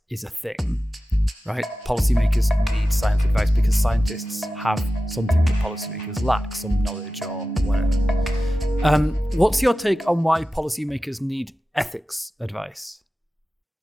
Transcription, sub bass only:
0, 0, Header, 1, 2, 480
1, 0, Start_track
1, 0, Key_signature, 5, "minor"
1, 0, Tempo, 697674
1, 403, Time_signature, 4, 2, 24, 8
1, 9000, End_track
2, 0, Start_track
2, 0, Title_t, "Sub bass"
2, 0, Program_c, 0, 38
2, 766, Note_on_c, 0, 32, 96
2, 869, Note_off_c, 0, 32, 0
2, 1366, Note_on_c, 0, 32, 101
2, 1823, Note_off_c, 0, 32, 0
2, 1844, Note_on_c, 0, 32, 75
2, 2056, Note_off_c, 0, 32, 0
2, 2084, Note_on_c, 0, 32, 105
2, 2664, Note_off_c, 0, 32, 0
2, 2688, Note_on_c, 0, 32, 93
2, 2790, Note_off_c, 0, 32, 0
2, 3646, Note_on_c, 0, 39, 90
2, 3763, Note_on_c, 0, 32, 91
2, 3774, Note_off_c, 0, 39, 0
2, 3872, Note_off_c, 0, 32, 0
2, 4608, Note_on_c, 0, 30, 95
2, 4710, Note_off_c, 0, 30, 0
2, 5206, Note_on_c, 0, 30, 106
2, 5662, Note_off_c, 0, 30, 0
2, 5685, Note_on_c, 0, 30, 85
2, 5896, Note_off_c, 0, 30, 0
2, 5923, Note_on_c, 0, 30, 103
2, 6503, Note_off_c, 0, 30, 0
2, 6529, Note_on_c, 0, 30, 99
2, 6630, Note_off_c, 0, 30, 0
2, 7485, Note_on_c, 0, 37, 95
2, 7589, Note_off_c, 0, 37, 0
2, 7848, Note_on_c, 0, 34, 107
2, 7954, Note_off_c, 0, 34, 0
2, 9000, End_track
0, 0, End_of_file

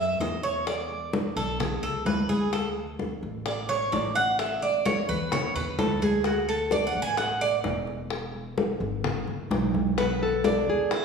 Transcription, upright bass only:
0, 0, Header, 1, 2, 480
1, 0, Start_track
1, 0, Tempo, 465477
1, 692, Time_signature, 4, 2, 24, 8
1, 11389, End_track
2, 0, Start_track
2, 0, Title_t, "Upright bass"
2, 0, Program_c, 0, 32
2, 0, Note_on_c, 0, 42, 94
2, 167, Note_off_c, 0, 42, 0
2, 206, Note_on_c, 0, 40, 92
2, 1342, Note_off_c, 0, 40, 0
2, 1404, Note_on_c, 0, 35, 85
2, 1852, Note_off_c, 0, 35, 0
2, 1880, Note_on_c, 0, 37, 60
2, 2107, Note_off_c, 0, 37, 0
2, 2117, Note_on_c, 0, 38, 87
2, 3256, Note_off_c, 0, 38, 0
2, 3326, Note_on_c, 0, 33, 88
2, 4005, Note_off_c, 0, 33, 0
2, 4047, Note_on_c, 0, 33, 94
2, 5181, Note_off_c, 0, 33, 0
2, 5247, Note_on_c, 0, 40, 96
2, 5693, Note_off_c, 0, 40, 0
2, 5726, Note_on_c, 0, 40, 67
2, 5949, Note_off_c, 0, 40, 0
2, 5968, Note_on_c, 0, 38, 89
2, 7102, Note_off_c, 0, 38, 0
2, 7167, Note_on_c, 0, 33, 84
2, 7846, Note_off_c, 0, 33, 0
2, 7884, Note_on_c, 0, 28, 94
2, 9021, Note_off_c, 0, 28, 0
2, 9077, Note_on_c, 0, 32, 96
2, 9529, Note_off_c, 0, 32, 0
2, 9561, Note_on_c, 0, 33, 64
2, 9788, Note_off_c, 0, 33, 0
2, 9802, Note_on_c, 0, 35, 99
2, 10942, Note_off_c, 0, 35, 0
2, 11008, Note_on_c, 0, 40, 78
2, 11389, Note_off_c, 0, 40, 0
2, 11389, End_track
0, 0, End_of_file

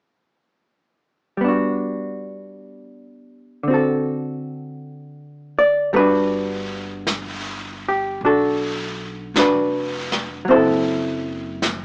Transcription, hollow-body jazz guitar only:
0, 0, Header, 1, 2, 480
1, 0, Start_track
1, 0, Key_signature, 1, "major"
1, 0, Tempo, 1136364
1, 585, Time_signature, 4, 2, 24, 8
1, 5002, End_track
2, 0, Start_track
2, 0, Title_t, "Hollow-body jazz guitar"
2, 0, Program_c, 0, 26
2, 580, Note_on_c, 0, 55, 39
2, 595, Note_on_c, 0, 59, 38
2, 610, Note_on_c, 0, 62, 40
2, 627, Note_on_c, 0, 66, 38
2, 1535, Note_on_c, 0, 50, 38
2, 1539, Note_off_c, 0, 55, 0
2, 1547, Note_off_c, 0, 59, 0
2, 1553, Note_on_c, 0, 60, 40
2, 1554, Note_off_c, 0, 62, 0
2, 1560, Note_off_c, 0, 66, 0
2, 1565, Note_on_c, 0, 66, 39
2, 1579, Note_on_c, 0, 69, 43
2, 2358, Note_off_c, 0, 69, 0
2, 2359, Note_on_c, 0, 74, 71
2, 2500, Note_off_c, 0, 50, 0
2, 2505, Note_on_c, 0, 55, 46
2, 2508, Note_off_c, 0, 74, 0
2, 2509, Note_off_c, 0, 60, 0
2, 2509, Note_on_c, 0, 69, 48
2, 2511, Note_on_c, 0, 59, 42
2, 2515, Note_off_c, 0, 66, 0
2, 2517, Note_off_c, 0, 69, 0
2, 2519, Note_on_c, 0, 71, 76
2, 2524, Note_off_c, 0, 59, 0
2, 2525, Note_on_c, 0, 62, 50
2, 2525, Note_on_c, 0, 66, 52
2, 2977, Note_off_c, 0, 71, 0
2, 3331, Note_on_c, 0, 67, 55
2, 3461, Note_off_c, 0, 62, 0
2, 3461, Note_off_c, 0, 66, 0
2, 3483, Note_off_c, 0, 67, 0
2, 3483, Note_on_c, 0, 62, 47
2, 3484, Note_on_c, 0, 66, 49
2, 3490, Note_on_c, 0, 69, 67
2, 3941, Note_off_c, 0, 69, 0
2, 3952, Note_off_c, 0, 62, 0
2, 3957, Note_off_c, 0, 66, 0
2, 3957, Note_on_c, 0, 62, 47
2, 3962, Note_on_c, 0, 66, 49
2, 3968, Note_on_c, 0, 71, 73
2, 4412, Note_off_c, 0, 55, 0
2, 4414, Note_off_c, 0, 62, 0
2, 4414, Note_on_c, 0, 54, 45
2, 4416, Note_off_c, 0, 66, 0
2, 4419, Note_off_c, 0, 71, 0
2, 4431, Note_on_c, 0, 60, 50
2, 4437, Note_on_c, 0, 64, 55
2, 4438, Note_on_c, 0, 72, 74
2, 4441, Note_on_c, 0, 69, 56
2, 4455, Note_off_c, 0, 69, 0
2, 4458, Note_off_c, 0, 72, 0
2, 4460, Note_on_c, 0, 69, 50
2, 5002, Note_off_c, 0, 54, 0
2, 5002, Note_off_c, 0, 60, 0
2, 5002, Note_off_c, 0, 64, 0
2, 5002, Note_off_c, 0, 69, 0
2, 5002, End_track
0, 0, End_of_file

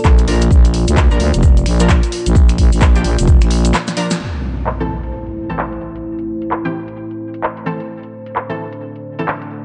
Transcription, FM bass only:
0, 0, Header, 1, 2, 480
1, 0, Start_track
1, 0, Tempo, 461538
1, 527, Time_signature, 4, 2, 24, 8
1, 10028, End_track
2, 0, Start_track
2, 0, Title_t, "FM bass"
2, 0, Program_c, 0, 39
2, 47, Note_on_c, 0, 34, 100
2, 272, Note_off_c, 0, 34, 0
2, 288, Note_on_c, 0, 34, 95
2, 513, Note_off_c, 0, 34, 0
2, 915, Note_on_c, 0, 38, 96
2, 1131, Note_off_c, 0, 38, 0
2, 1155, Note_on_c, 0, 34, 94
2, 1233, Note_off_c, 0, 34, 0
2, 1247, Note_on_c, 0, 38, 96
2, 1371, Note_off_c, 0, 38, 0
2, 1395, Note_on_c, 0, 29, 94
2, 1712, Note_off_c, 0, 29, 0
2, 1727, Note_on_c, 0, 34, 97
2, 2091, Note_off_c, 0, 34, 0
2, 2355, Note_on_c, 0, 34, 98
2, 2672, Note_off_c, 0, 34, 0
2, 2687, Note_on_c, 0, 34, 96
2, 2811, Note_off_c, 0, 34, 0
2, 2835, Note_on_c, 0, 34, 96
2, 3153, Note_off_c, 0, 34, 0
2, 3167, Note_on_c, 0, 34, 96
2, 3291, Note_off_c, 0, 34, 0
2, 3314, Note_on_c, 0, 29, 92
2, 3531, Note_off_c, 0, 29, 0
2, 3554, Note_on_c, 0, 34, 97
2, 3872, Note_off_c, 0, 34, 0
2, 10028, End_track
0, 0, End_of_file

